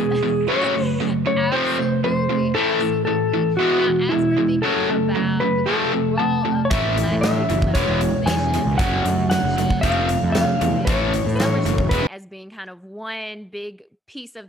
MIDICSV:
0, 0, Header, 1, 6, 480
1, 0, Start_track
1, 0, Key_signature, 3, "major"
1, 0, Tempo, 519481
1, 451, Time_signature, 4, 2, 24, 8
1, 11153, End_track
2, 0, Start_track
2, 0, Title_t, "Electric slide guitar"
2, 0, Program_c, 0, 29
2, 0, Note_on_c, 0, 68, 72
2, 447, Note_on_c, 0, 73, 76
2, 455, Note_off_c, 0, 68, 0
2, 894, Note_off_c, 0, 73, 0
2, 1174, Note_on_c, 0, 73, 92
2, 1404, Note_off_c, 0, 73, 0
2, 1408, Note_on_c, 0, 72, 85
2, 1854, Note_off_c, 0, 72, 0
2, 1887, Note_on_c, 0, 72, 91
2, 2353, Note_on_c, 0, 69, 87
2, 2381, Note_off_c, 0, 72, 0
2, 2807, Note_off_c, 0, 69, 0
2, 2818, Note_on_c, 0, 69, 85
2, 3277, Note_off_c, 0, 69, 0
2, 3297, Note_on_c, 0, 66, 79
2, 3776, Note_off_c, 0, 66, 0
2, 3780, Note_on_c, 0, 64, 82
2, 4238, Note_off_c, 0, 64, 0
2, 4268, Note_on_c, 0, 69, 76
2, 4722, Note_off_c, 0, 69, 0
2, 4990, Note_on_c, 0, 71, 84
2, 5220, Note_off_c, 0, 71, 0
2, 5228, Note_on_c, 0, 69, 81
2, 5682, Note_off_c, 0, 69, 0
2, 5706, Note_on_c, 0, 81, 89
2, 6143, Note_off_c, 0, 81, 0
2, 6145, Note_on_c, 0, 73, 62
2, 6195, Note_on_c, 0, 76, 88
2, 6208, Note_off_c, 0, 73, 0
2, 6653, Note_off_c, 0, 76, 0
2, 6664, Note_on_c, 0, 76, 83
2, 7150, Note_on_c, 0, 73, 79
2, 7170, Note_off_c, 0, 76, 0
2, 7632, Note_on_c, 0, 80, 88
2, 7653, Note_off_c, 0, 73, 0
2, 8107, Note_off_c, 0, 80, 0
2, 8110, Note_on_c, 0, 78, 89
2, 8579, Note_off_c, 0, 78, 0
2, 8590, Note_on_c, 0, 78, 89
2, 9063, Note_off_c, 0, 78, 0
2, 9066, Note_on_c, 0, 77, 87
2, 9528, Note_off_c, 0, 77, 0
2, 9539, Note_on_c, 0, 77, 84
2, 10025, Note_on_c, 0, 73, 91
2, 10048, Note_off_c, 0, 77, 0
2, 10482, Note_off_c, 0, 73, 0
2, 10493, Note_on_c, 0, 73, 82
2, 10956, Note_off_c, 0, 73, 0
2, 10989, Note_on_c, 0, 71, 79
2, 11153, Note_off_c, 0, 71, 0
2, 11153, End_track
3, 0, Start_track
3, 0, Title_t, "Overdriven electric guitar"
3, 0, Program_c, 1, 29
3, 0, Note_on_c, 1, 52, 52
3, 0, Note_on_c, 1, 56, 65
3, 183, Note_off_c, 1, 52, 0
3, 185, Note_off_c, 1, 56, 0
3, 210, Note_on_c, 1, 52, 54
3, 212, Note_on_c, 1, 56, 64
3, 426, Note_off_c, 1, 52, 0
3, 427, Note_off_c, 1, 56, 0
3, 443, Note_on_c, 1, 54, 76
3, 448, Note_on_c, 1, 57, 85
3, 455, Note_on_c, 1, 61, 82
3, 672, Note_off_c, 1, 54, 0
3, 674, Note_off_c, 1, 57, 0
3, 678, Note_off_c, 1, 61, 0
3, 685, Note_on_c, 1, 54, 56
3, 685, Note_on_c, 1, 57, 65
3, 903, Note_off_c, 1, 54, 0
3, 903, Note_off_c, 1, 57, 0
3, 927, Note_on_c, 1, 54, 59
3, 928, Note_on_c, 1, 57, 73
3, 1144, Note_off_c, 1, 54, 0
3, 1144, Note_off_c, 1, 57, 0
3, 1162, Note_on_c, 1, 54, 61
3, 1168, Note_on_c, 1, 57, 72
3, 1381, Note_off_c, 1, 54, 0
3, 1384, Note_off_c, 1, 57, 0
3, 1403, Note_on_c, 1, 53, 85
3, 1408, Note_on_c, 1, 57, 84
3, 1413, Note_on_c, 1, 60, 84
3, 1631, Note_off_c, 1, 53, 0
3, 1633, Note_off_c, 1, 57, 0
3, 1636, Note_off_c, 1, 60, 0
3, 1651, Note_on_c, 1, 53, 60
3, 1655, Note_on_c, 1, 57, 64
3, 1865, Note_off_c, 1, 53, 0
3, 1867, Note_off_c, 1, 57, 0
3, 1886, Note_on_c, 1, 53, 64
3, 1892, Note_on_c, 1, 57, 63
3, 2102, Note_off_c, 1, 53, 0
3, 2105, Note_off_c, 1, 57, 0
3, 2120, Note_on_c, 1, 53, 61
3, 2124, Note_on_c, 1, 57, 71
3, 2339, Note_off_c, 1, 53, 0
3, 2341, Note_off_c, 1, 57, 0
3, 2350, Note_on_c, 1, 45, 78
3, 2354, Note_on_c, 1, 52, 77
3, 2361, Note_on_c, 1, 57, 85
3, 2584, Note_off_c, 1, 45, 0
3, 2586, Note_off_c, 1, 52, 0
3, 2589, Note_off_c, 1, 57, 0
3, 2596, Note_on_c, 1, 45, 61
3, 2599, Note_on_c, 1, 52, 68
3, 2817, Note_off_c, 1, 45, 0
3, 2818, Note_off_c, 1, 52, 0
3, 2838, Note_on_c, 1, 45, 65
3, 2841, Note_on_c, 1, 52, 68
3, 3058, Note_off_c, 1, 45, 0
3, 3060, Note_off_c, 1, 52, 0
3, 3082, Note_on_c, 1, 45, 64
3, 3083, Note_on_c, 1, 52, 73
3, 3300, Note_off_c, 1, 45, 0
3, 3300, Note_off_c, 1, 52, 0
3, 3315, Note_on_c, 1, 52, 90
3, 3321, Note_on_c, 1, 56, 91
3, 3328, Note_on_c, 1, 59, 92
3, 3546, Note_off_c, 1, 52, 0
3, 3549, Note_off_c, 1, 56, 0
3, 3552, Note_off_c, 1, 59, 0
3, 3556, Note_on_c, 1, 52, 61
3, 3563, Note_on_c, 1, 56, 63
3, 3777, Note_off_c, 1, 52, 0
3, 3780, Note_off_c, 1, 56, 0
3, 3801, Note_on_c, 1, 52, 67
3, 3805, Note_on_c, 1, 56, 66
3, 4019, Note_off_c, 1, 52, 0
3, 4021, Note_off_c, 1, 56, 0
3, 4036, Note_on_c, 1, 52, 57
3, 4042, Note_on_c, 1, 56, 62
3, 4257, Note_off_c, 1, 52, 0
3, 4260, Note_off_c, 1, 56, 0
3, 4280, Note_on_c, 1, 54, 77
3, 4286, Note_on_c, 1, 57, 73
3, 4288, Note_on_c, 1, 61, 85
3, 4508, Note_off_c, 1, 54, 0
3, 4511, Note_off_c, 1, 57, 0
3, 4512, Note_off_c, 1, 61, 0
3, 4524, Note_on_c, 1, 54, 59
3, 4528, Note_on_c, 1, 57, 69
3, 4740, Note_off_c, 1, 54, 0
3, 4743, Note_off_c, 1, 57, 0
3, 4759, Note_on_c, 1, 54, 71
3, 4764, Note_on_c, 1, 57, 66
3, 4978, Note_off_c, 1, 54, 0
3, 4980, Note_off_c, 1, 57, 0
3, 4996, Note_on_c, 1, 54, 58
3, 4999, Note_on_c, 1, 57, 62
3, 5216, Note_off_c, 1, 54, 0
3, 5218, Note_off_c, 1, 57, 0
3, 5234, Note_on_c, 1, 53, 81
3, 5238, Note_on_c, 1, 57, 82
3, 5245, Note_on_c, 1, 60, 91
3, 5465, Note_off_c, 1, 53, 0
3, 5467, Note_off_c, 1, 57, 0
3, 5471, Note_off_c, 1, 60, 0
3, 5476, Note_on_c, 1, 53, 62
3, 5478, Note_on_c, 1, 57, 66
3, 5697, Note_off_c, 1, 53, 0
3, 5698, Note_off_c, 1, 57, 0
3, 5722, Note_on_c, 1, 53, 52
3, 5725, Note_on_c, 1, 57, 62
3, 5940, Note_off_c, 1, 53, 0
3, 5941, Note_off_c, 1, 57, 0
3, 5959, Note_on_c, 1, 53, 56
3, 5963, Note_on_c, 1, 57, 60
3, 6178, Note_off_c, 1, 53, 0
3, 6180, Note_off_c, 1, 57, 0
3, 6198, Note_on_c, 1, 45, 74
3, 6202, Note_on_c, 1, 52, 82
3, 6204, Note_on_c, 1, 57, 83
3, 6427, Note_off_c, 1, 45, 0
3, 6429, Note_off_c, 1, 52, 0
3, 6430, Note_off_c, 1, 57, 0
3, 6446, Note_on_c, 1, 45, 57
3, 6446, Note_on_c, 1, 52, 65
3, 6661, Note_off_c, 1, 52, 0
3, 6662, Note_off_c, 1, 45, 0
3, 6693, Note_on_c, 1, 45, 70
3, 6693, Note_on_c, 1, 52, 73
3, 6905, Note_off_c, 1, 45, 0
3, 6905, Note_off_c, 1, 52, 0
3, 6929, Note_on_c, 1, 45, 57
3, 6936, Note_on_c, 1, 52, 68
3, 7143, Note_off_c, 1, 45, 0
3, 7147, Note_off_c, 1, 52, 0
3, 7160, Note_on_c, 1, 52, 78
3, 7165, Note_on_c, 1, 59, 91
3, 7166, Note_on_c, 1, 56, 86
3, 7388, Note_off_c, 1, 52, 0
3, 7391, Note_off_c, 1, 56, 0
3, 7391, Note_off_c, 1, 59, 0
3, 7411, Note_on_c, 1, 56, 74
3, 7412, Note_on_c, 1, 52, 63
3, 7624, Note_off_c, 1, 56, 0
3, 7625, Note_off_c, 1, 52, 0
3, 7651, Note_on_c, 1, 52, 66
3, 7654, Note_on_c, 1, 56, 62
3, 7865, Note_off_c, 1, 52, 0
3, 7866, Note_off_c, 1, 56, 0
3, 7891, Note_on_c, 1, 52, 57
3, 7899, Note_on_c, 1, 56, 65
3, 8105, Note_off_c, 1, 52, 0
3, 8109, Note_off_c, 1, 56, 0
3, 8123, Note_on_c, 1, 54, 74
3, 8131, Note_on_c, 1, 57, 78
3, 8131, Note_on_c, 1, 61, 86
3, 8350, Note_off_c, 1, 54, 0
3, 8354, Note_off_c, 1, 61, 0
3, 8355, Note_off_c, 1, 57, 0
3, 8371, Note_on_c, 1, 54, 62
3, 8377, Note_on_c, 1, 57, 71
3, 8585, Note_off_c, 1, 54, 0
3, 8588, Note_off_c, 1, 57, 0
3, 8614, Note_on_c, 1, 54, 67
3, 8619, Note_on_c, 1, 57, 68
3, 8826, Note_off_c, 1, 54, 0
3, 8829, Note_off_c, 1, 57, 0
3, 8851, Note_on_c, 1, 57, 71
3, 8852, Note_on_c, 1, 54, 64
3, 9065, Note_off_c, 1, 54, 0
3, 9065, Note_off_c, 1, 57, 0
3, 9086, Note_on_c, 1, 53, 92
3, 9088, Note_on_c, 1, 57, 88
3, 9096, Note_on_c, 1, 60, 99
3, 9312, Note_off_c, 1, 53, 0
3, 9314, Note_off_c, 1, 57, 0
3, 9318, Note_off_c, 1, 60, 0
3, 9324, Note_on_c, 1, 53, 67
3, 9329, Note_on_c, 1, 57, 71
3, 9542, Note_off_c, 1, 53, 0
3, 9544, Note_off_c, 1, 57, 0
3, 9562, Note_on_c, 1, 53, 63
3, 9567, Note_on_c, 1, 57, 62
3, 9781, Note_off_c, 1, 53, 0
3, 9783, Note_off_c, 1, 57, 0
3, 9810, Note_on_c, 1, 53, 56
3, 9814, Note_on_c, 1, 57, 66
3, 10025, Note_off_c, 1, 53, 0
3, 10027, Note_off_c, 1, 57, 0
3, 10046, Note_on_c, 1, 45, 82
3, 10050, Note_on_c, 1, 52, 84
3, 10054, Note_on_c, 1, 57, 85
3, 10273, Note_off_c, 1, 45, 0
3, 10275, Note_off_c, 1, 52, 0
3, 10277, Note_off_c, 1, 57, 0
3, 10288, Note_on_c, 1, 45, 60
3, 10290, Note_on_c, 1, 52, 70
3, 10504, Note_off_c, 1, 45, 0
3, 10505, Note_off_c, 1, 52, 0
3, 10532, Note_on_c, 1, 45, 62
3, 10535, Note_on_c, 1, 52, 76
3, 10746, Note_off_c, 1, 45, 0
3, 10748, Note_off_c, 1, 52, 0
3, 10769, Note_on_c, 1, 45, 61
3, 10771, Note_on_c, 1, 52, 65
3, 10985, Note_off_c, 1, 45, 0
3, 10986, Note_off_c, 1, 52, 0
3, 11011, Note_on_c, 1, 52, 89
3, 11019, Note_on_c, 1, 56, 87
3, 11025, Note_on_c, 1, 59, 88
3, 11153, Note_off_c, 1, 52, 0
3, 11153, Note_off_c, 1, 56, 0
3, 11153, Note_off_c, 1, 59, 0
3, 11153, End_track
4, 0, Start_track
4, 0, Title_t, "Distorted electric guitar"
4, 0, Program_c, 2, 30
4, 0, Note_on_c, 2, 40, 59
4, 0, Note_on_c, 2, 47, 75
4, 191, Note_off_c, 2, 40, 0
4, 191, Note_off_c, 2, 47, 0
4, 214, Note_on_c, 2, 40, 64
4, 217, Note_on_c, 2, 47, 74
4, 428, Note_off_c, 2, 40, 0
4, 429, Note_off_c, 2, 47, 0
4, 456, Note_on_c, 2, 42, 76
4, 461, Note_on_c, 2, 49, 88
4, 465, Note_on_c, 2, 54, 99
4, 678, Note_off_c, 2, 42, 0
4, 681, Note_off_c, 2, 49, 0
4, 683, Note_off_c, 2, 54, 0
4, 698, Note_on_c, 2, 42, 59
4, 700, Note_on_c, 2, 49, 73
4, 910, Note_off_c, 2, 42, 0
4, 911, Note_off_c, 2, 49, 0
4, 933, Note_on_c, 2, 42, 68
4, 938, Note_on_c, 2, 49, 75
4, 1147, Note_off_c, 2, 42, 0
4, 1149, Note_off_c, 2, 49, 0
4, 1169, Note_on_c, 2, 42, 65
4, 1173, Note_on_c, 2, 49, 64
4, 1385, Note_off_c, 2, 42, 0
4, 1387, Note_off_c, 2, 49, 0
4, 1410, Note_on_c, 2, 41, 83
4, 1414, Note_on_c, 2, 48, 87
4, 1418, Note_on_c, 2, 53, 85
4, 1635, Note_off_c, 2, 41, 0
4, 1636, Note_off_c, 2, 48, 0
4, 1639, Note_off_c, 2, 53, 0
4, 1649, Note_on_c, 2, 41, 60
4, 1654, Note_on_c, 2, 48, 67
4, 1864, Note_off_c, 2, 41, 0
4, 1867, Note_off_c, 2, 48, 0
4, 1885, Note_on_c, 2, 41, 62
4, 1890, Note_on_c, 2, 48, 71
4, 2102, Note_off_c, 2, 41, 0
4, 2105, Note_off_c, 2, 48, 0
4, 2128, Note_on_c, 2, 41, 59
4, 2131, Note_on_c, 2, 48, 69
4, 2344, Note_off_c, 2, 41, 0
4, 2345, Note_off_c, 2, 48, 0
4, 2365, Note_on_c, 2, 45, 81
4, 2370, Note_on_c, 2, 52, 89
4, 2377, Note_on_c, 2, 57, 97
4, 2591, Note_off_c, 2, 45, 0
4, 2594, Note_off_c, 2, 52, 0
4, 2597, Note_off_c, 2, 57, 0
4, 2604, Note_on_c, 2, 45, 64
4, 2607, Note_on_c, 2, 52, 70
4, 2821, Note_off_c, 2, 45, 0
4, 2822, Note_off_c, 2, 52, 0
4, 2840, Note_on_c, 2, 45, 63
4, 2843, Note_on_c, 2, 52, 71
4, 3059, Note_off_c, 2, 45, 0
4, 3061, Note_off_c, 2, 52, 0
4, 3086, Note_on_c, 2, 45, 59
4, 3089, Note_on_c, 2, 52, 66
4, 3302, Note_off_c, 2, 45, 0
4, 3303, Note_off_c, 2, 52, 0
4, 3323, Note_on_c, 2, 40, 89
4, 3331, Note_on_c, 2, 47, 89
4, 3335, Note_on_c, 2, 52, 88
4, 3550, Note_off_c, 2, 40, 0
4, 3554, Note_off_c, 2, 47, 0
4, 3556, Note_off_c, 2, 52, 0
4, 3563, Note_on_c, 2, 40, 61
4, 3565, Note_on_c, 2, 47, 67
4, 3780, Note_off_c, 2, 40, 0
4, 3781, Note_off_c, 2, 47, 0
4, 3809, Note_on_c, 2, 40, 62
4, 3815, Note_on_c, 2, 47, 76
4, 4023, Note_off_c, 2, 40, 0
4, 4026, Note_off_c, 2, 47, 0
4, 4047, Note_on_c, 2, 40, 64
4, 4050, Note_on_c, 2, 47, 70
4, 4262, Note_off_c, 2, 40, 0
4, 4263, Note_off_c, 2, 47, 0
4, 4281, Note_on_c, 2, 42, 91
4, 4286, Note_on_c, 2, 49, 85
4, 4290, Note_on_c, 2, 54, 96
4, 4509, Note_off_c, 2, 42, 0
4, 4511, Note_off_c, 2, 49, 0
4, 4513, Note_off_c, 2, 54, 0
4, 4532, Note_on_c, 2, 42, 56
4, 4536, Note_on_c, 2, 49, 66
4, 4745, Note_off_c, 2, 42, 0
4, 4746, Note_off_c, 2, 49, 0
4, 4774, Note_on_c, 2, 42, 62
4, 4776, Note_on_c, 2, 49, 72
4, 4986, Note_off_c, 2, 42, 0
4, 4986, Note_off_c, 2, 49, 0
4, 5011, Note_on_c, 2, 42, 65
4, 5017, Note_on_c, 2, 49, 64
4, 5224, Note_off_c, 2, 42, 0
4, 5227, Note_off_c, 2, 49, 0
4, 5248, Note_on_c, 2, 41, 90
4, 5250, Note_on_c, 2, 48, 87
4, 5254, Note_on_c, 2, 53, 93
4, 5472, Note_off_c, 2, 41, 0
4, 5473, Note_off_c, 2, 48, 0
4, 5475, Note_off_c, 2, 53, 0
4, 5488, Note_on_c, 2, 41, 54
4, 5491, Note_on_c, 2, 48, 69
4, 5703, Note_off_c, 2, 41, 0
4, 5704, Note_off_c, 2, 48, 0
4, 5726, Note_on_c, 2, 41, 60
4, 5731, Note_on_c, 2, 48, 75
4, 5942, Note_off_c, 2, 41, 0
4, 5944, Note_off_c, 2, 48, 0
4, 5962, Note_on_c, 2, 41, 55
4, 5967, Note_on_c, 2, 48, 66
4, 6180, Note_off_c, 2, 41, 0
4, 6182, Note_off_c, 2, 48, 0
4, 6202, Note_on_c, 2, 45, 90
4, 6210, Note_on_c, 2, 52, 91
4, 6213, Note_on_c, 2, 57, 89
4, 6429, Note_off_c, 2, 45, 0
4, 6433, Note_off_c, 2, 52, 0
4, 6435, Note_off_c, 2, 57, 0
4, 6448, Note_on_c, 2, 45, 65
4, 6450, Note_on_c, 2, 52, 69
4, 6663, Note_off_c, 2, 45, 0
4, 6664, Note_off_c, 2, 52, 0
4, 6688, Note_on_c, 2, 45, 70
4, 6692, Note_on_c, 2, 52, 63
4, 6903, Note_off_c, 2, 45, 0
4, 6905, Note_off_c, 2, 52, 0
4, 6919, Note_on_c, 2, 45, 66
4, 6925, Note_on_c, 2, 52, 64
4, 7138, Note_off_c, 2, 45, 0
4, 7141, Note_off_c, 2, 52, 0
4, 7159, Note_on_c, 2, 40, 89
4, 7163, Note_on_c, 2, 47, 83
4, 7173, Note_on_c, 2, 52, 87
4, 7388, Note_off_c, 2, 40, 0
4, 7390, Note_off_c, 2, 47, 0
4, 7395, Note_off_c, 2, 52, 0
4, 7400, Note_on_c, 2, 40, 56
4, 7404, Note_on_c, 2, 47, 68
4, 7619, Note_off_c, 2, 40, 0
4, 7621, Note_off_c, 2, 47, 0
4, 7645, Note_on_c, 2, 40, 66
4, 7653, Note_on_c, 2, 47, 72
4, 7862, Note_off_c, 2, 40, 0
4, 7866, Note_off_c, 2, 47, 0
4, 7890, Note_on_c, 2, 40, 63
4, 7893, Note_on_c, 2, 47, 74
4, 8104, Note_off_c, 2, 40, 0
4, 8106, Note_off_c, 2, 47, 0
4, 8126, Note_on_c, 2, 42, 77
4, 8134, Note_on_c, 2, 49, 90
4, 8140, Note_on_c, 2, 54, 97
4, 8352, Note_off_c, 2, 42, 0
4, 8356, Note_off_c, 2, 49, 0
4, 8359, Note_off_c, 2, 54, 0
4, 8369, Note_on_c, 2, 42, 59
4, 8372, Note_on_c, 2, 49, 67
4, 8584, Note_off_c, 2, 42, 0
4, 8585, Note_off_c, 2, 49, 0
4, 8605, Note_on_c, 2, 42, 62
4, 8610, Note_on_c, 2, 49, 69
4, 8822, Note_off_c, 2, 42, 0
4, 8825, Note_off_c, 2, 49, 0
4, 8845, Note_on_c, 2, 42, 64
4, 8850, Note_on_c, 2, 49, 74
4, 9062, Note_off_c, 2, 42, 0
4, 9064, Note_off_c, 2, 49, 0
4, 9084, Note_on_c, 2, 41, 77
4, 9090, Note_on_c, 2, 48, 93
4, 9093, Note_on_c, 2, 53, 91
4, 9311, Note_off_c, 2, 41, 0
4, 9314, Note_off_c, 2, 48, 0
4, 9316, Note_off_c, 2, 53, 0
4, 9323, Note_on_c, 2, 41, 59
4, 9327, Note_on_c, 2, 48, 67
4, 9541, Note_off_c, 2, 41, 0
4, 9543, Note_off_c, 2, 48, 0
4, 9566, Note_on_c, 2, 41, 68
4, 9567, Note_on_c, 2, 48, 69
4, 9783, Note_off_c, 2, 41, 0
4, 9783, Note_off_c, 2, 48, 0
4, 9805, Note_on_c, 2, 41, 62
4, 9811, Note_on_c, 2, 48, 73
4, 10022, Note_off_c, 2, 41, 0
4, 10025, Note_off_c, 2, 48, 0
4, 10048, Note_on_c, 2, 45, 92
4, 10054, Note_on_c, 2, 52, 80
4, 10058, Note_on_c, 2, 57, 92
4, 10274, Note_off_c, 2, 45, 0
4, 10277, Note_off_c, 2, 52, 0
4, 10278, Note_off_c, 2, 57, 0
4, 10290, Note_on_c, 2, 45, 65
4, 10292, Note_on_c, 2, 52, 68
4, 10505, Note_off_c, 2, 45, 0
4, 10506, Note_off_c, 2, 52, 0
4, 10532, Note_on_c, 2, 45, 62
4, 10535, Note_on_c, 2, 52, 71
4, 10746, Note_off_c, 2, 45, 0
4, 10748, Note_off_c, 2, 52, 0
4, 10775, Note_on_c, 2, 45, 60
4, 10781, Note_on_c, 2, 52, 62
4, 10988, Note_off_c, 2, 45, 0
4, 10991, Note_off_c, 2, 52, 0
4, 11008, Note_on_c, 2, 40, 88
4, 11013, Note_on_c, 2, 47, 97
4, 11015, Note_on_c, 2, 52, 90
4, 11153, Note_off_c, 2, 40, 0
4, 11153, Note_off_c, 2, 47, 0
4, 11153, Note_off_c, 2, 52, 0
4, 11153, End_track
5, 0, Start_track
5, 0, Title_t, "Picked electric bass"
5, 0, Program_c, 3, 34
5, 6204, Note_on_c, 3, 33, 102
5, 6489, Note_off_c, 3, 33, 0
5, 6571, Note_on_c, 3, 45, 76
5, 6853, Note_off_c, 3, 45, 0
5, 6929, Note_on_c, 3, 30, 78
5, 7117, Note_off_c, 3, 30, 0
5, 7164, Note_on_c, 3, 28, 95
5, 7259, Note_off_c, 3, 28, 0
5, 7274, Note_on_c, 3, 28, 71
5, 7469, Note_off_c, 3, 28, 0
5, 7637, Note_on_c, 3, 40, 87
5, 7925, Note_off_c, 3, 40, 0
5, 8001, Note_on_c, 3, 37, 73
5, 8098, Note_off_c, 3, 37, 0
5, 8123, Note_on_c, 3, 30, 94
5, 8314, Note_off_c, 3, 30, 0
5, 8360, Note_on_c, 3, 42, 81
5, 8647, Note_off_c, 3, 42, 0
5, 8717, Note_on_c, 3, 30, 94
5, 8911, Note_off_c, 3, 30, 0
5, 9088, Note_on_c, 3, 29, 89
5, 9372, Note_off_c, 3, 29, 0
5, 9457, Note_on_c, 3, 41, 77
5, 9643, Note_off_c, 3, 41, 0
5, 9809, Note_on_c, 3, 40, 73
5, 9903, Note_off_c, 3, 40, 0
5, 10044, Note_on_c, 3, 33, 109
5, 10330, Note_off_c, 3, 33, 0
5, 10408, Note_on_c, 3, 45, 75
5, 10692, Note_off_c, 3, 45, 0
5, 10771, Note_on_c, 3, 30, 79
5, 10960, Note_off_c, 3, 30, 0
5, 11007, Note_on_c, 3, 28, 98
5, 11102, Note_off_c, 3, 28, 0
5, 11117, Note_on_c, 3, 28, 78
5, 11153, Note_off_c, 3, 28, 0
5, 11153, End_track
6, 0, Start_track
6, 0, Title_t, "Drums"
6, 6198, Note_on_c, 9, 42, 73
6, 6201, Note_on_c, 9, 36, 98
6, 6291, Note_off_c, 9, 42, 0
6, 6294, Note_off_c, 9, 36, 0
6, 6445, Note_on_c, 9, 42, 57
6, 6538, Note_off_c, 9, 42, 0
6, 6685, Note_on_c, 9, 42, 68
6, 6688, Note_on_c, 9, 38, 104
6, 6777, Note_off_c, 9, 42, 0
6, 6781, Note_off_c, 9, 38, 0
6, 6926, Note_on_c, 9, 42, 59
6, 7019, Note_off_c, 9, 42, 0
6, 7043, Note_on_c, 9, 36, 79
6, 7135, Note_off_c, 9, 36, 0
6, 7158, Note_on_c, 9, 42, 74
6, 7162, Note_on_c, 9, 36, 88
6, 7251, Note_off_c, 9, 42, 0
6, 7255, Note_off_c, 9, 36, 0
6, 7400, Note_on_c, 9, 42, 56
6, 7493, Note_off_c, 9, 42, 0
6, 7645, Note_on_c, 9, 42, 78
6, 7649, Note_on_c, 9, 38, 100
6, 7738, Note_off_c, 9, 42, 0
6, 7741, Note_off_c, 9, 38, 0
6, 7888, Note_on_c, 9, 42, 55
6, 7980, Note_off_c, 9, 42, 0
6, 8123, Note_on_c, 9, 42, 81
6, 8125, Note_on_c, 9, 36, 98
6, 8215, Note_off_c, 9, 42, 0
6, 8218, Note_off_c, 9, 36, 0
6, 8368, Note_on_c, 9, 42, 65
6, 8460, Note_off_c, 9, 42, 0
6, 8603, Note_on_c, 9, 42, 87
6, 8606, Note_on_c, 9, 38, 104
6, 8695, Note_off_c, 9, 42, 0
6, 8699, Note_off_c, 9, 38, 0
6, 8853, Note_on_c, 9, 42, 66
6, 8946, Note_off_c, 9, 42, 0
6, 8967, Note_on_c, 9, 36, 75
6, 9059, Note_off_c, 9, 36, 0
6, 9084, Note_on_c, 9, 42, 80
6, 9086, Note_on_c, 9, 36, 85
6, 9176, Note_off_c, 9, 42, 0
6, 9179, Note_off_c, 9, 36, 0
6, 9323, Note_on_c, 9, 42, 59
6, 9415, Note_off_c, 9, 42, 0
6, 9563, Note_on_c, 9, 42, 80
6, 9567, Note_on_c, 9, 38, 96
6, 9655, Note_off_c, 9, 42, 0
6, 9659, Note_off_c, 9, 38, 0
6, 9806, Note_on_c, 9, 42, 55
6, 9899, Note_off_c, 9, 42, 0
6, 10045, Note_on_c, 9, 42, 78
6, 10048, Note_on_c, 9, 36, 103
6, 10138, Note_off_c, 9, 42, 0
6, 10140, Note_off_c, 9, 36, 0
6, 10290, Note_on_c, 9, 42, 59
6, 10382, Note_off_c, 9, 42, 0
6, 10531, Note_on_c, 9, 42, 76
6, 10535, Note_on_c, 9, 38, 101
6, 10624, Note_off_c, 9, 42, 0
6, 10627, Note_off_c, 9, 38, 0
6, 10773, Note_on_c, 9, 42, 56
6, 10865, Note_off_c, 9, 42, 0
6, 10888, Note_on_c, 9, 36, 72
6, 10980, Note_off_c, 9, 36, 0
6, 11007, Note_on_c, 9, 36, 91
6, 11007, Note_on_c, 9, 42, 74
6, 11100, Note_off_c, 9, 36, 0
6, 11100, Note_off_c, 9, 42, 0
6, 11153, End_track
0, 0, End_of_file